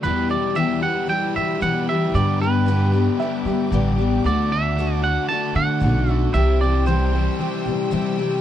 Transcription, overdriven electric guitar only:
X:1
M:4/4
L:1/8
Q:1/4=114
K:Em
V:1 name="Overdriven electric guitar"
[E,,B,,E,G,B,G] [E,G,B,G] [E,G,B,G] [E,G,B,G] [E,,B,,E,G,B,G]2 [E,G,B,G] [E,G,B,G] | [G,,D,G,B,DG] [G,B,DG] [G,B,DG] [G,B,DG] [G,,D,G,B,DG]2 [G,B,DG] [G,B,DG] | [D,A,DF] [A,DF] [D,A,DF] [A,DF] [D,A,DF]2 [D,A,DF] [A,DF] | [C,E,G,CG] [G,CG] [E,G,CG] [G,CG] [C,E,G,CG]2 [E,G,CG] [G,CG] |]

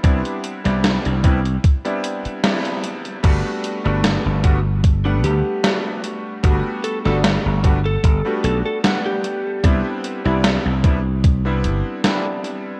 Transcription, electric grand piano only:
X:1
M:4/4
L:1/16
Q:"Swing 16ths" 1/4=75
K:G
V:1 name="Electric grand piano"
[G,B,CDE]3 [G,B,CDE]3 [G,B,CDE] z2 [G,B,CDE]3 [G,B,CDE]4 | [G,A,B,DF]3 [G,A,B,DF]3 [G,A,B,DF] z2 [G,A,B,Df]3 [G,A,B,DF]4 | [G,A,B,DF]3 [G,A,B,DF]3 [G,A,B,DF] z2 [G,A,B,DF]3 [G,A,B,Df]4 | [G,B,CDE]3 [G,B,CDE]3 [G,B,CDE] z2 [G,B,CDE]3 [G,B,CDE]4 |]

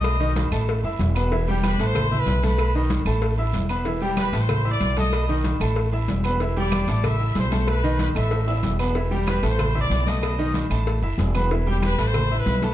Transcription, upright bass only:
X:1
M:4/4
L:1/8
Q:1/4=188
K:Em
V:1 name="Upright bass" clef=bass
B,,,3 A,,,2 F,,, E,,,2- | E,,,3 A,,,3 B,,,2- | B,,,3 A,,,3 E,,,2- | E,,,3 A,,,3 B,,,2- |
B,,,3 A,,,3 E,,,2- | E,,,3 A,,,3 B,,,2- | B,,,3 A,,,3 E,,,2- | E,,,3 A,,,3 B,,,2- |
B,,,3 A,,,2 F,,, E,,,2- | E,,,3 A,,,3 B,,,2 |]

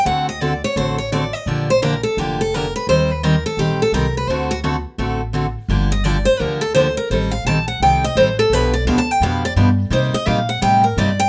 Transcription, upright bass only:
X:1
M:4/4
L:1/8
Q:"Swing" 1/4=170
K:Gm
V:1 name="Upright bass" clef=bass
D,,4 A,,,4 | B,,,4 F,,,4 | E,,4 B,,,2 C,,2 | D,,4 A,,,4 |
G,,,4 D,,4 | A,,,2 B,,,2 C,,2 A,,,2 | =B,,,2 D,,2 F,,2 G,,2 | C, z B,,2 A,,2 G,,2 |]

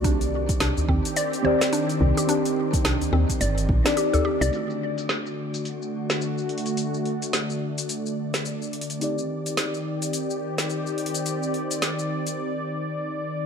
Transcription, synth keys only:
X:1
M:4/4
L:1/16
Q:"Swing 16ths" 1/4=107
K:none
V:1 name="Synth keys"
[C_EGd]8- [CEGd]2 [_E,CGd]6 | [C_EGd]8- [CEGd]2 z [CEGd]2 [CEGd]3 | [A,D^Fd]16- | [A,D^Fd]16 |
[C_EGd]16- | [C_EGd]8 z8 |]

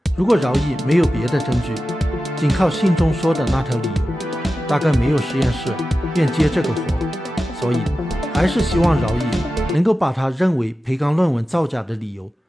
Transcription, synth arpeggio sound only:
X:1
M:4/4
L:1/16
Q:1/4=123
K:Ddor
V:1 name="Synth arpeggio sound"
D, F, A, D F D A, F, D, F, A, D F D A, F, | D, F, A, D F D A, F, D, F, A, D F D A, F, | B,, E, G, B, E B, G, E, B,, E, G, B, E B, G, E, | B,, E, G, B, E B, G, E, B,, E, G, B, E B, G, E, |
D, F, A, D F D A, F, D, F, A, D F D A, F, |]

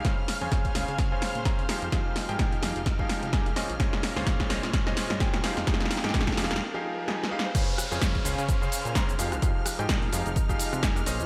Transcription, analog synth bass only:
X:1
M:4/4
L:1/16
Q:"Swing 16ths" 1/4=128
K:Fm
V:1 name="Analog synth bass" clef=bass
D,, z2 F,, F,,2 D,, D,3 z B,,2 D, z F,, | F,, z2 A,, B,,2 F,, F,,,3 z C,2 F,,, z B,,, | B,,, z2 D,, E,,2 B,,, B,,3 z G,,2 B,, z F,, | F,, z2 A,, B,,2 F,, F,,, z8 |
D,, z2 F,, F,,2 D,, D,3 z B,, D,2 F,, C,, | F,, z2 A,, B,,2 F,, F,,,3 z C, F,,,2 B,,, F,, |]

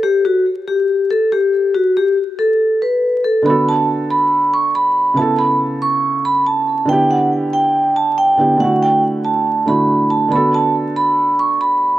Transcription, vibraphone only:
X:1
M:4/4
L:1/8
Q:1/4=140
K:Bm
V:1 name="Vibraphone"
G F z G2 A G2 | F G z A2 B2 A | b a z b2 c' b2 | a b z c'2 b a2 |
g f z g2 a g2 | f g z a2 b2 a | b a z b2 c' b2 |]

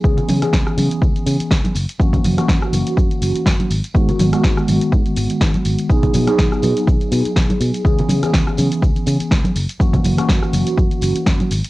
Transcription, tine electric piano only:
X:1
M:4/4
L:1/16
Q:"Swing 16ths" 1/4=123
K:F#mix
V:1 name="Tine electric piano"
[E,B,CG]3 [E,B,CG]8- [E,B,CG]3 z2 | [E,A,CF]3 [E,A,CF]8- [E,A,CF]3 z2 | [D,G,B,F]3 [D,G,B,F]12- [D,G,B,F] | [F,B,DG]3 [F,B,DG]12- [F,B,DG] |
[E,B,CG]3 [E,B,CG]8- [E,B,CG]3 z2 | [E,A,CF]3 [E,A,CF]8- [E,A,CF]3 z2 |]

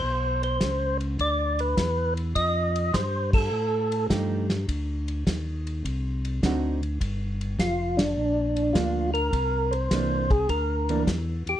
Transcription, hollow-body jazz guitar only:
X:1
M:4/4
L:1/8
Q:"Swing" 1/4=103
K:Fmix
V:1 name="Hollow-body jazz guitar"
z8 | z6 [F,A,EG] z | z6 [D,CE^F] z | z6 [F,B,D] z |
z2 [=E,B,D] z2 [E,B,D] z2 |]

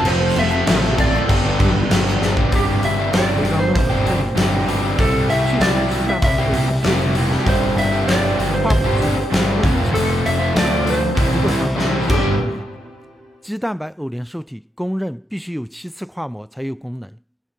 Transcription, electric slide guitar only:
X:1
M:4/4
L:1/16
Q:1/4=97
K:Gmix
V:1 name="Electric slide guitar"
c2 e4 d6 z4 | G2 e2 d3 c c6 z2 | A2 e2 d3 e e6 z2 | c2 e2 d3 c c6 z2 |
A2 e2 d2 c8 G2 | z16 |]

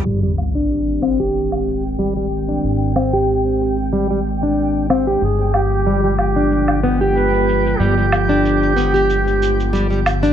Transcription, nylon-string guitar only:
X:1
M:4/4
L:1/16
Q:"Swing 16ths" 1/4=93
K:none
V:1 name="Nylon-string guitar"
G, G, z D3 C G4 z G, G, z D- | D2 C G4 z G, G, z D3 C G | z4 G, G, z D3 B, G4 z | G, G, z D3 B, G4 z G, G, z D |]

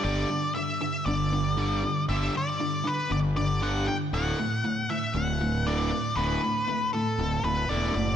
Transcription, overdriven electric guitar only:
X:1
M:4/4
L:1/8
Q:1/4=118
K:Glyd
V:1 name="Overdriven electric guitar" clef=bass
[G,,D,G,] [G,,D,] [G,,D,] [G,,D,] [G,,D,] [G,,D,] [G,,D,G,] [G,,D,] | [G,,D,G,] [G,,D,] [G,,D,] [G,,D,] [G,,D,] [G,,D,] [G,,D,G,] [G,,D,] | [D,,A,,D,] [D,,A,,] [D,,A,,] [D,,A,,] [D,,A,,] [D,,A,,] [D,,A,,D,] [D,,A,,] | [D,,A,,D,] [D,,A,,] [D,,A,,] [D,,A,,] [D,,A,,] [D,,A,,] [D,,A,,D,] [D,,A,,] |]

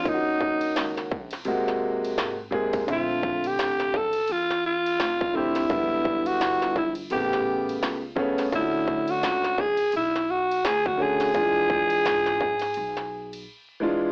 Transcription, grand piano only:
X:1
M:4/4
L:1/8
Q:"Swing 16ths" 1/4=85
K:Ephr
V:1 name="Grand piano"
[^D,^A,^CF^F]3 z [^B,,^G,A,F]2 z [B,,G,A,^G] | [D,A,Ce]3 z4 [D,A,CG] | [D,G,B,E]3 z [C,^C,A,B,G]2 z [C,A,B,^C] | [A,^CDF^F]3 z4 [D,A,CF] |
[E,^G,DF]3 z4 [E,G,DF] |]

